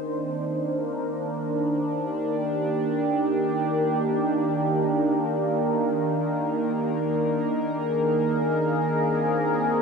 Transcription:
0.00 9.81 D#3 medium
0.00 9.81 A#3 medium
0.00 0.98 C4 medium
0.00 9.81 D4 medium
0.00 2.17 C5 medium
0.61 9.81 A#4 medium
2.02 7.14 G4 medium
7.71 9.81 G#4 medium
9.09 9.81 C4 medium

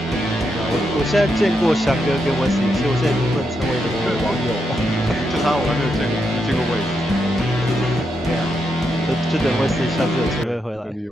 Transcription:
0.00 0.12 E2 loud
0.00 10.43 E3 medium
0.00 10.43 B3 medium
0.00 10.43 F#4 medium
0.11 0.39 A1 loud
0.11 0.41 A2 loud
0.11 kick loud
0.11 crash medium
0.40 0.95 E1 loud
0.40 0.99 E2 loud
0.40 kick loud
0.40 crash medium
0.71 snare loud
0.71 crash medium
0.99 1.27 D2 loud
0.99 1.28 D3 loud
0.99 kick loud
0.99 crash medium
1.29 1.83 A1 loud
1.29 1.86 A2 loud
1.29 kick loud
1.29 crash loud
1.58 crash medium
1.87 2.41 E1 loud
1.87 2.44 E2 loud
1.87 kick loud
1.87 crash medium
2.17 crash medium
2.46 2.72 G1 loud
2.46 2.74 G2 loud
2.46 kick loud
2.46 crash medium
2.74 3.29 B1 loud
2.74 3.32 B2 loud
2.74 kick loud
2.74 crash medium
3.03 snare loud
3.03 crash medium
3.32 3.59 E1 loud
3.32 3.56 E2 medium
3.32 crash medium
3.61 4.73 E1 loud
3.61 4.77 E2 loud
3.61 kick loud
3.61 crash loud
3.91 crash medium
4.19 kick loud
4.19 crash medium
4.48 crash medium
4.78 5.05 A1 medium
4.78 5.06 A2 loud
4.78 kick loud
4.78 crash medium
5.06 5.60 E1 loud
5.06 5.64 E2 loud
5.06 kick loud
5.06 crash medium
5.36 snare loud
5.36 crash loud
5.64 5.91 D2 loud
5.64 5.93 D3 loud
5.64 kick loud
5.64 crash medium
5.81 snare soft
5.93 6.47 A1 loud
5.93 6.51 A2 loud
5.93 kick loud
5.93 crash medium
6.22 crash medium
6.51 7.05 E1 loud
6.51 7.08 E2 loud
6.51 kick loud
6.51 crash medium
6.81 crash medium
7.09 7.36 G1 medium
7.09 7.37 G2 loud
7.09 kick loud
7.09 crash medium
7.38 7.92 B1 loud
7.38 7.96 B2 loud
7.38 kick loud
7.38 crash medium
7.67 snare loud
7.67 crash loud
7.96 8.23 E1 medium
7.96 8.20 E2 medium
7.96 crash medium
8.12 snare soft
8.24 9.36 E1 loud
8.24 9.40 E2 loud
8.24 kick loud
8.24 crash loud
8.53 crash medium
8.82 kick loud
8.82 crash medium
9.11 crash medium
9.39 9.66 A1 medium
9.39 9.69 A2 loud
9.39 kick loud
9.39 crash medium
9.69 10.22 E1 loud
9.69 10.26 E2 loud
9.69 kick loud
9.69 crash medium
9.98 snare loud
9.98 crash medium
10.26 10.43 D2 loud
10.26 10.43 D3 loud
10.26 kick loud
10.26 crash medium

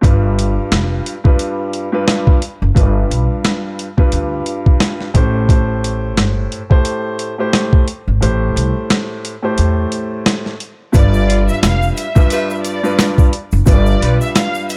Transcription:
0.01 0.57 G1 loud
0.01 1.13 G2 medium
0.01 1.14 G3 medium
0.01 1.14 F4 medium
0.01 1.14 B4 medium
0.01 kick loud
0.01 closed hi-hat medium
0.39 closed hi-hat medium
0.72 0.98 F1 medium
0.72 cross-stick medium
0.72 snare loud
0.72 closed hi-hat medium
1.06 closed hi-hat medium
1.24 1.87 G2 medium
1.24 1.87 G3 medium
1.24 1.87 F4 medium
1.24 1.88 B4 medium
1.24 kick loud
1.39 closed hi-hat medium
1.73 closed hi-hat medium
1.92 2.38 G2 medium
1.92 2.38 G3 medium
1.92 2.39 F4 medium
1.92 2.39 B4 loud
2.08 cross-stick medium
2.08 snare loud
2.08 closed hi-hat medium
2.27 kick medium
2.42 closed hi-hat medium
2.62 2.73 F#1 medium
2.75 3.03 G1 loud
2.75 3.86 G2 medium
2.75 3.87 G3 medium
2.75 3.87 F4 medium
2.75 3.87 B4 medium
2.75 kick loud
2.75 closed hi-hat medium
3.11 3.26 B1 medium
3.11 closed hi-hat medium
3.44 cross-stick medium
3.44 snare loud
3.44 closed hi-hat medium
3.79 closed hi-hat medium
3.97 5.06 G2 medium
3.97 5.07 G3 medium
3.97 5.07 F4 medium
3.97 5.07 B4 loud
3.97 kick loud
4.12 4.39 D2 medium
4.12 closed hi-hat medium
4.46 closed hi-hat medium
4.66 kick medium
4.80 cross-stick medium
4.80 snare loud
4.80 closed hi-hat medium
5.01 snare soft
5.14 6.18 A1 loud
5.14 5.46 A2 loud
5.14 5.47 A3 medium
5.14 5.47 G4 medium
5.14 5.47 C5 loud
5.14 kick medium
5.14 closed hi-hat medium
5.49 6.60 A2 medium
5.49 6.60 A3 medium
5.49 6.60 G4 medium
5.49 6.61 C5 loud
5.49 kick loud
5.49 closed hi-hat medium
5.84 closed hi-hat medium
6.17 6.44 G1 medium
6.17 cross-stick medium
6.17 snare loud
6.17 closed hi-hat medium
6.52 closed hi-hat medium
6.70 7.32 A2 medium
6.70 7.32 A3 medium
6.70 7.33 G4 medium
6.70 7.33 C5 loud
6.70 kick loud
6.85 closed hi-hat medium
7.19 closed hi-hat medium
7.38 7.84 A2 medium
7.38 7.84 A3 medium
7.38 7.84 G4 medium
7.38 7.85 C5 loud
7.53 cross-stick medium
7.53 snare loud
7.53 closed hi-hat medium
7.73 kick medium
7.88 closed hi-hat medium
8.08 8.19 G#1 medium
8.21 8.48 A1 loud
8.21 9.32 A2 medium
8.21 9.32 A3 medium
8.21 9.33 G4 medium
8.21 9.33 C5 loud
8.21 closed hi-hat medium
8.56 8.71 C2 medium
8.56 closed hi-hat medium
8.90 cross-stick medium
8.90 snare loud
8.90 closed hi-hat medium
9.25 closed hi-hat medium
9.43 10.52 A2 medium
9.43 10.52 A3 medium
9.43 10.52 G4 medium
9.43 10.53 C5 medium
9.58 9.85 E2 medium
9.58 closed hi-hat medium
9.92 closed hi-hat medium
10.26 cross-stick medium
10.26 snare loud
10.26 closed hi-hat medium
10.46 snare soft
10.60 closed hi-hat medium
10.92 11.48 G1 loud
10.92 12.04 G2 medium
10.92 12.05 G3 medium
10.92 12.05 F4 medium
10.92 12.05 B4 medium
10.92 11.45 D5 loud
10.92 kick loud
10.92 closed hi-hat medium
10.92 shaker medium
11.14 shaker soft
11.27 11.43 D3 medium
11.27 11.43 B3 medium
11.27 11.43 F4 medium
11.27 closed hi-hat medium
11.48 11.61 E5 medium
11.48 shaker medium
11.63 11.89 F1 medium
11.63 11.94 F5 medium
11.63 cross-stick medium
11.63 snare loud
11.63 closed hi-hat loud
11.63 shaker medium
11.82 shaker soft
11.96 12.61 E5 medium
11.96 closed hi-hat medium
11.96 shaker medium
12.15 12.78 G2 medium
12.15 12.78 G3 medium
12.15 12.78 F4 medium
12.15 12.79 B4 loud
12.15 kick loud
12.15 shaker medium
12.30 12.53 G3 loud
12.30 12.53 F4 loud
12.30 12.53 B4 loud
12.30 closed hi-hat medium
12.30 shaker medium
12.50 shaker medium
12.63 13.14 D5 medium
12.63 closed hi-hat medium
12.63 shaker medium
12.83 13.29 G2 loud
12.83 13.29 G3 medium
12.83 13.30 F4 medium
12.83 13.30 B4 loud
12.83 shaker medium
12.99 cross-stick medium
12.99 snare loud
12.99 closed hi-hat medium
12.99 shaker medium
13.18 kick medium
13.18 shaker soft
13.33 closed hi-hat medium
13.52 13.64 F#1 medium
13.52 shaker soft
13.66 13.94 G1 loud
13.66 14.76 G2 medium
13.66 14.76 G3 medium
13.66 14.76 F4 medium
13.66 14.76 B4 loud
13.66 14.18 D5 loud
13.66 kick loud
13.66 closed hi-hat medium
13.66 shaker medium
13.86 shaker soft
14.01 14.17 B1 medium
14.01 14.17 G3 medium
14.01 14.17 F4 medium
14.01 14.17 B4 medium
14.01 closed hi-hat medium
14.21 14.34 E5 medium
14.21 shaker medium
14.35 14.66 F5 medium
14.35 cross-stick medium
14.35 snare loud
14.35 closed hi-hat loud
14.35 shaker medium
14.55 shaker soft
14.69 14.76 E5 medium
14.69 closed hi-hat medium
14.69 shaker medium

